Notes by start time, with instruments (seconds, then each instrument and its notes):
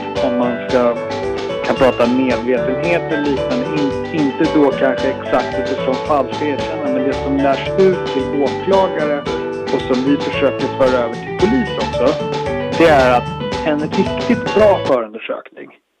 Already playing: upright bass G1, nylon-string guitar G2 D4, alto saxophone D3, clean electric guitar G4 B4
0.02 nylon-string guitar B3, clean electric guitar A4
0.15 alto saxophone G3, clean electric guitar B4 D5, kick, snare, high conga, low agogo, maracas
0.42 upright bass G1, nylon-string guitar G3 G4, alto saxophone G3, clean electric guitar B4 E5, muted clean electric guitar stroke, low conga, maracas
0.69 upright bass G1, nylon-string guitar G2 E4, muted clean electric guitar stroke, kick, snare, low agogo, maracas
0.83 alto saxophone F#3, clean electric guitar A4 B4 D5
0.96 alto saxophone E3, nylon-string guitar B3, clean electric guitar A4 C#5, maracas
1.09 upright bass G1, clean electric guitar G4, snare, low agogo
1.22 alto saxophone E3, nylon-string guitar E4, clean electric guitar G4 B4, kick, maracas
1.36 clean electric guitar A4, snare
1.49 alto saxophone E3, nylon-string guitar E3 G4, clean electric guitar A4 B4 C#5, low conga, maracas
1.62 snare, low agogo
1.76 upright bass A1, nylon-string guitar A2 E4, clean electric guitar C#5, kick, low conga, maracas
1.91 snare
2.03 upright bass A1, nylon-string guitar A3, clean electric guitar A4, snare, high conga, low agogo, maracas
2.16 clean electric guitar A4
2.29 alto saxophone E3, nylon-string guitar E4, clean electric guitar A4 C#5, kick, snare, high conga, low agogo, maracas
2.56 upright bass C#2, nylon-string guitar E3 A4, alto saxophone F#3, clean electric guitar A4 D5, high conga, low conga, maracas
2.70 clean electric guitar G4
2.83 upright bass D2, nylon-string guitar D3 E4, clean electric guitar F#4, kick, snare, low agogo, maracas
3.09 alto saxophone G3, nylon-string guitar A3, clean electric guitar A4 C#5 E5, maracas
3.23 upright bass D2, snare, high conga, low agogo
3.36 alto saxophone F#3, nylon-string guitar E4, clean electric guitar A4 B4 D5, kick, maracas
3.50 snare
3.63 alto saxophone D3, nylon-string guitar F#3 F#4, clean electric guitar G4 A4 B4, low conga, maracas
3.76 clean electric guitar B4, snare, low agogo
3.90 upright bass G1, nylon-string guitar G2 D4, kick, maracas
4.04 clean electric guitar G4, snare
4.17 upright bass G1, nylon-string guitar B3, snare, high conga, low agogo, maracas
4.30 clean electric guitar A4
4.44 alto saxophone G3, nylon-string guitar D4, clean electric guitar G4 B4 C#5, kick, snare, high conga, low agogo, maracas
4.70 upright bass G1, nylon-string guitar G3 G4, alto saxophone G3, clean electric guitar B4 D5, snare, high conga, low conga, maracas
4.97 upright bass G1, nylon-string guitar G2 E4, clean electric guitar B4, kick, snare, low agogo, maracas
5.09 alto saxophone F#3, clean electric guitar A4 C#5
5.25 alto saxophone G3, nylon-string guitar B3, clean electric guitar C#5 E5, maracas
5.38 upright bass G1, clean electric guitar G4, snare, high conga, low agogo
5.51 alto saxophone G3, nylon-string guitar E4, clean electric guitar B4 D5, kick, maracas
5.65 clean electric guitar A4, snare
5.78 nylon-string guitar E3 G4, alto saxophone E3, clean electric guitar A4 B4 C#5, low conga, maracas
5.92 snare, low agogo
6.04 upright bass A1, nylon-string guitar A2 E3 A3 E4 A4, muted clean electric guitar stroke, kick, maracas
6.31 upright bass A1, nylon-string guitar A3, clean electric guitar A4, snare, high conga, low agogo, maracas
6.45 clean electric guitar A4
6.58 alto saxophone E3, nylon-string guitar E4, clean electric guitar A4 C#5, kick, snare, high conga, low agogo, maracas
6.72 clean electric guitar F#4
6.85 upright bass A1, nylon-string guitar E3 A4, alto saxophone F#3, clean electric guitar A4 D5, high conga, maracas
6.99 clean electric guitar G4
7.11 upright bass D2, nylon-string guitar D3 C#4, clean electric guitar F#4, kick, snare, low agogo, maracas
7.26 nylon-string guitar E4
7.39 alto saxophone G3, nylon-string guitar A3, clean electric guitar A4 C#5 E5, maracas
7.52 upright bass D2, snare, low agogo
7.66 alto saxophone F#3, nylon-string guitar E4, clean electric guitar A4 D5, kick, maracas
7.78 snare
7.92 alto saxophone D3, nylon-string guitar F#3 F#4, clean electric guitar G4 A4 B4, low conga, maracas
8.06 clean electric guitar B4, snare, low agogo
8.19 upright bass G1, nylon-string guitar G2 D4, kick, maracas
8.33 clean electric guitar G4
8.46 upright bass G1, nylon-string guitar B3, snare, high conga, low agogo, maracas
8.60 clean electric guitar A4
8.72 alto saxophone G3, nylon-string guitar D4, clean electric guitar G4 B4 C#5, kick, snare, high conga, low agogo, maracas
8.99 upright bass G1, alto saxophone F#3, nylon-string guitar G3 G4, clean electric guitar B4 D5, snare, high conga, low conga, maracas
9.25 upright bass G1, nylon-string guitar G2 E3 B3 E4 G4, alto saxophone E3, clean electric guitar G4 B4, kick, snare, low agogo, maracas
9.40 clean electric guitar A4
9.53 nylon-string guitar B3, maracas
9.66 upright bass G1, clean electric guitar G4, snare, high conga, low agogo
9.79 nylon-string guitar F#2, kick, maracas
9.93 clean electric guitar A4, snare
10.06 nylon-string guitar G2, clean electric guitar B4, low conga, maracas
10.20 snare, low agogo
10.32 upright bass A1, nylon-string guitar A2 E4, alto saxophone E3, clean electric guitar A4 C#5, kick, low conga, maracas
10.59 upright bass A1, nylon-string guitar C#4, clean electric guitar A4, snare, high conga, low conga, low agogo, maracas
10.73 clean electric guitar A4
10.86 kick, snare, low agogo, maracas
11.01 clean electric guitar F#4, high conga
11.13 upright bass A1, nylon-string guitar E3 A4, snare, low conga, maracas
11.27 clean electric guitar G4, low conga
11.39 upright bass D2, nylon-string guitar D3, clean electric guitar F#4, kick, snare, low agogo, maracas
11.53 snare
11.65 nylon-string guitar A3, clean electric guitar B4, low conga, maracas
11.79 upright bass D2, clean electric guitar A4, snare, high conga, low agogo
11.93 clean electric guitar D5, kick, maracas
12.06 snare
12.18 upright bass D2, nylon-string guitar F#3, clean electric guitar A4, high conga, low conga, maracas
12.32 snare, low agogo
12.45 upright bass G1, nylon-string guitar G2, clean electric guitar G4 C#5, kick, maracas
12.60 clean electric guitar B4
12.72 upright bass G1, nylon-string guitar B3, snare, low conga, low agogo, maracas
12.85 upright bass D2, clean electric guitar G4, high conga
12.98 clean electric guitar A4, kick, snare, low agogo, maracas
13.14 clean electric guitar A4, high conga
13.26 nylon-string guitar G3, low conga, maracas
13.40 clean electric guitar B4, high conga
13.52 upright bass G1, nylon-string guitar G2, kick, snare, low agogo, maracas
13.79 nylon-string guitar A3, muted clean electric guitar stroke, low conga, maracas
13.92 upright bass G1, nylon-string guitar B3, clean electric guitar A4, snare, high conga, low agogo
14.05 clean electric guitar B4 E5, kick, maracas
14.20 snare
14.32 upright bass G1, nylon-string guitar E3, clean electric guitar B4, high conga, low conga, maracas
14.46 clean electric guitar C#5, snare, low agogo
14.59 upright bass A1, nylon-string guitar A2, clean electric guitar C#5, kick, maracas
14.74 clean electric guitar B4
14.85 upright bass A1, nylon-string guitar C#4, clean electric guitar A4, snare, low conga, low agogo, maracas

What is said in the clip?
om man ska kan prata medvetenhet eller liknande, in, inte då kanske exakt utifrån falska erkännanden, men det som lärs ut till åklagare och som vi försöker föra över till polis också, det är att en riktigt bra förundersökning,